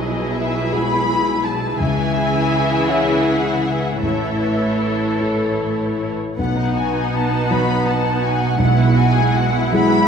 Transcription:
Already playing: B1 B2 F#3 E4 G#4 B4 D#5
0.34 E5
0.72 G#3 E4 F#4 B5
1.45 A5
1.80 C#2 C#3 E3 E4 G#4 E5 G#5
2.88 G#3 E4 C#5 F#5
4.02 A1 A2 E3 E4 A4 C#5 E5
5.20 A3 E4 C#5
6.38 B1 B2 B3 D#4 F#5
6.56 D#4
6.75 F#4 G#5
6.93 D#4
7.13 B3 A5
7.31 D#4
7.50 F#3 D#4 F#4 B4 B5
7.68 D#4
7.86 B3 A5
8.04 D#4
8.22 F#4 G#5
8.40 D#4
8.58 B1 G#3 B3 E4 F#5
8.77 E4
8.94 F#4 G#5
9.13 G#4
9.33 F#4 F#5
9.53 E4
9.72 F#3 G#3 B3 E4 B5
9.90 E4

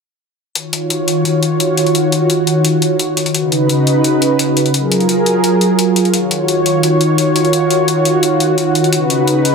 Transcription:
0.55 D#3 F4 F#4 C#5, closed hi-hat
0.73 closed hi-hat
0.90 closed hi-hat
1.08 closed hi-hat
1.25 closed hi-hat
1.43 closed hi-hat
1.60 closed hi-hat
1.77 closed hi-hat
1.86 closed hi-hat
1.95 closed hi-hat
2.12 closed hi-hat
2.30 closed hi-hat
2.47 closed hi-hat
2.65 closed hi-hat
2.82 closed hi-hat
2.99 closed hi-hat
3.17 closed hi-hat
3.26 closed hi-hat
3.34 C#3 D#4 F#4 B4, closed hi-hat
3.52 closed hi-hat
3.69 closed hi-hat
3.87 closed hi-hat
4.04 closed hi-hat
4.22 closed hi-hat
4.39 closed hi-hat
4.57 closed hi-hat
4.66 closed hi-hat
4.74 F#3 F4 G#4 A#4, closed hi-hat
4.92 closed hi-hat
5.00 closed hi-hat
5.09 closed hi-hat
5.26 closed hi-hat
5.44 closed hi-hat
5.61 closed hi-hat
5.79 closed hi-hat
5.96 closed hi-hat
6.05 closed hi-hat
6.14 D#3 F#4 C#5, closed hi-hat
6.31 closed hi-hat
6.48 closed hi-hat
6.66 closed hi-hat
6.83 closed hi-hat
7.01 closed hi-hat
7.18 closed hi-hat
7.36 closed hi-hat
7.45 closed hi-hat
7.53 closed hi-hat
7.71 closed hi-hat
7.88 closed hi-hat
8.05 closed hi-hat
8.23 closed hi-hat
8.40 closed hi-hat
8.58 closed hi-hat
8.75 closed hi-hat
8.84 closed hi-hat
8.93 C#3 D#4 B4, closed hi-hat
9.10 closed hi-hat
9.28 closed hi-hat
9.45 closed hi-hat

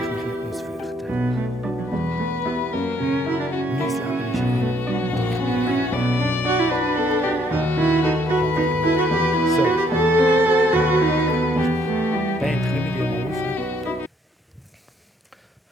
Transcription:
Already playing: E2 B3 E4 G4 G5
0.23 B3 E4 G4
0.52 E4 G4
0.80 B3 E4 G4 G5
1.07 B1 B3
1.36 A3 B3
1.63 G3 D4 F#4 D5
1.78 F#3
1.91 E2 G3 B4
2.19 A3 B3
2.46 B3 E4 G4 E5
2.73 F#2 A#3 A#4
3.00 C#3 C#4
3.26 E4 F#4 E5
3.40 D4
3.52 C#4 E4 F#4
3.80 A#3 E4
4.07 E4 F#4 E5
4.34 B1 B3
4.60 A3 B3
4.87 G3 D4 F#4 D5
5.02 F#3
5.13 A#1 A#3
5.40 B3 C#4
5.66 C#4 E4 F#4 E5
5.92 B1 B3 D5
6.19 F#2 D4
6.44 D4 F#4 D5
6.59 E4
6.71 D4 F#4 B4
6.96 B3 A4
7.23 D4 F#4 G4 D5
7.49 D#2 D#4 F#4
7.77 D#3 E4
8.03 D#4 F#4 A4 B4
8.30 F#4 A4 B4
8.56 B3 D#4
8.83 E4 F#4 A4 B4
8.98 F#4
9.10 E2 G4
9.37 B3 E4
9.64 F#4 G4 B4
9.77 G4
9.91 E2 A4
10.19 C4 C5
10.45 F#4 A4 C5
10.72 D#2 F#4 B4
11.00 B3 D#4
11.28 B3 F#4 A4
11.56 E2 B3 G4
11.84 A3 B3
12.13 G3 E4 G4
12.42 B1 F#3 D#4
12.70 F#2
13.00 D#4 F#4 D#5
13.29 D#4 F#4 G4
13.57 B3 F#4
13.85 D#4 E4 F#4 D#5
14.00 D#4

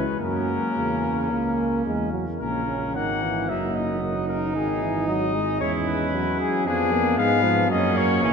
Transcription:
Already playing: G#3 B4
0.20 F#2 F#3 A#3 C#4 A#4
0.76 E2 C#3
1.31 C#2 A#3
1.86 E2 G#3
2.13 F#3
2.40 A#1 C#3 A#3 C#4 A#4
2.68 C#4
2.95 G#1 D#3 A#3 F#5
3.23 E3
3.49 F#1 F#3 A#3 D#4 E5
3.75 D#5
4.02 A#3 D#4
4.28 D#4 A#4
4.55 G#1 D#3 G#4
4.82 E3
5.07 F#3 D#5
5.35 G#3
5.60 E2 G#3 C#4 E4 C#5
5.87 B4
6.14 F#3
6.40 G#4
6.66 F2 F3 B3 D4 G#4
6.92 A#3
7.18 G#2 G#3 B3 F5
7.44 F3
7.70 F#2 F#3 A#3 C#4 D#5
7.97 C#5
8.23 A#1 E3 C#4

